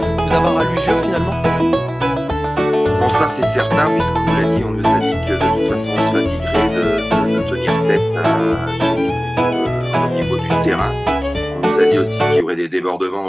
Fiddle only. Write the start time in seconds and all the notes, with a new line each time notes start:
5.00 F#5
5.12 E5
5.27 D5
5.40 C#5
5.57 B4
5.69 C#5
5.84 D5
5.96 E5
6.13 D5
6.25 C#5
6.40 E5
6.54 F#5
6.70 D#5
6.82 E5
6.98 D5
7.11 C#5
7.26 B4
7.38 C#5
7.54 B4
7.67 A4
7.83 G#4
7.97 A4
8.12 G#4
8.25 F#4
8.39 F4
8.52 E4
8.67 A4
8.81 A5
8.96 G5
9.10 G#5
9.52 F#5
9.66 E5
9.82 D5
9.94 C#5
10.09 C5
10.22 B4
10.39 A4
10.50 G#4
10.66 F#4
10.79 G#4
11.06 E5
11.23 C#5
11.34 D5
11.79 F#5
11.91 E5
12.07 D5
12.35 E5